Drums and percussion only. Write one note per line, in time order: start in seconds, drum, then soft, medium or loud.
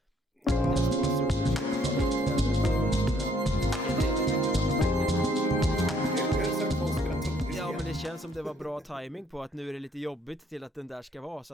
0.49 kick loud
0.49 shaker soft
0.64 low conga medium
0.76 shaker medium
0.91 high conga medium
0.91 shaker soft
1.03 low conga medium
1.03 shaker soft
1.30 kick loud
1.30 shaker medium
1.45 low conga medium
1.45 shaker soft
1.57 clap medium
1.57 shaker soft
1.72 high conga medium
1.72 shaker soft
1.84 low conga medium
1.84 shaker medium
1.99 kick medium
1.99 shaker soft
2.11 shaker soft
2.26 low conga medium
2.26 shaker soft
2.38 high conga medium
2.38 shaker medium
2.54 shaker soft
2.65 kick loud
2.65 low conga medium
2.65 shaker soft
2.93 shaker medium
3.07 kick loud
3.07 high conga medium
3.07 low conga medium
3.07 shaker soft
3.20 shaker soft
3.46 low conga medium
3.46 shaker medium
3.62 shaker soft
3.73 clap medium
3.73 shaker soft
3.89 high conga medium
3.89 low conga medium
3.89 shaker soft
4.00 kick loud
4.00 shaker medium
4.16 shaker soft
4.27 low conga medium
4.27 shaker soft
4.43 shaker soft
4.54 high conga medium
4.54 shaker medium
4.70 low conga medium
4.70 shaker soft
4.81 kick loud
4.81 shaker soft
5.08 low conga medium
5.08 shaker medium
5.24 high conga medium
5.24 shaker soft
5.36 shaker soft
5.51 low conga medium
5.62 kick loud
5.62 shaker medium
5.78 shaker soft
5.89 clap medium
5.89 low conga medium
5.89 shaker soft
6.04 high conga medium
6.04 shaker soft
6.17 shaker medium
6.32 kick medium
6.32 low conga medium
6.32 shaker soft
6.44 shaker soft
6.59 shaker soft
6.70 high conga medium
6.70 low conga medium
6.70 shaker medium
6.86 shaker soft
6.97 kick loud
6.97 shaker soft
7.13 low conga medium
7.25 shaker medium
7.40 kick loud
7.40 high conga loud
7.40 shaker soft
7.51 low conga medium
7.51 shaker soft
7.79 shaker medium
7.94 low conga medium
7.94 shaker soft
8.06 clap medium
8.06 shaker soft
8.22 high conga medium
8.22 shaker soft
8.32 kick loud
8.32 low conga medium
8.32 shaker medium
8.49 shaker soft
8.60 shaker soft
8.75 low conga medium
8.75 shaker soft
8.87 high conga medium
8.87 shaker medium
9.03 shaker soft